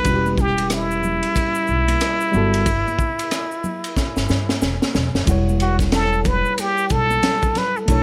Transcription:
Already playing: B4
0.04 E1 G3 C#4 E4, kick, ride, shaker
0.09 F#4
0.15 G4
0.26 high conga, shaker
0.38 G4, kick, cross-stick, shaker
0.58 ride, shaker
0.70 cross-stick, hi-hat pedal, ride, shaker
0.74 E4
0.91 shaker
1.03 high conga, low conga, shaker
1.23 ride, shaker
1.35 kick, ride, high conga, shaker
1.55 shaker
1.67 B1, shaker
1.88 ride, high conga, shaker
2.00 cross-stick, hi-hat pedal, ride, shaker
2.21 shaker
2.31 G1 G3 B3 F#4, low conga, shaker
2.37 A4
2.54 ride, shaker
2.66 kick, ride, shaker
2.88 high conga, shaker
2.99 kick, shaker
3.19 ride, shaker
3.31 cross-stick, hi-hat pedal, ride, shaker
3.52 shaker
3.64 high conga, low conga, shaker
3.84 ride, shaker
3.96 kick, snare, high conga, shaker
4.17 G1, snare, shaker
4.29 G2, snare, shaker
4.49 snare, high conga, shaker
4.62 E1, snare, shaker
4.82 snare, high conga, shaker
4.95 E1, snare, low conga, shaker
5.15 F#1, snare, shaker
5.26 E1 G3 E4 F#5, kick, ride, shaker
5.31 C#5
5.49 high conga, shaker
5.60 F#4, ride, shaker
5.79 kick, snare, ride, shaker
5.92 A4, snare, hi-hat pedal, ride, shaker
6.13 shaker
6.25 B4, kick, ride, high conga, low conga, shaker
6.45 shaker
6.58 G4, ride, high conga, shaker
6.78 shaker
6.90 B1 A4, kick, ride, shaker
7.10 high conga, shaker
7.23 snare, hi-hat pedal, ride, low conga, shaker
7.42 kick, shaker
7.55 B4, snare, ride, low conga, shaker
7.76 A4, shaker
7.86 B1 A3 D4 E4, kick, ride, shaker
7.91 C#5

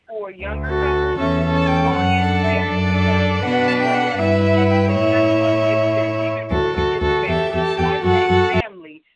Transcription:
0.42 D2
0.68 F#4 A4
1.17 E2 C#4 A4 E5
1.44 C#4 A4
1.57 A5
1.68 G5
1.94 F#2 F#5
2.19 D4 A4
2.44 E5
2.69 F#2 D5
2.92 D4 A4
3.42 B2 D4 B4 F#5
3.68 A5
3.81 G5
3.94 F#5
4.19 G2 E4 B4 E5
4.43 E5
4.57 F#5
4.69 G5
4.95 A2 E4 C#5 E5
6.51 D2 F#4 A4
6.76 D2 F#4 A4
7.01 D2 F#4 A4
7.27 E2 G4 A4 E5
7.53 E2 G4 A4
7.65 A5
7.78 E2 G4 A4 G5
8.03 F#2 F#4 A4 F#5
8.28 F#2 F#4 A4
8.53 F#2 F#4 A4 E5

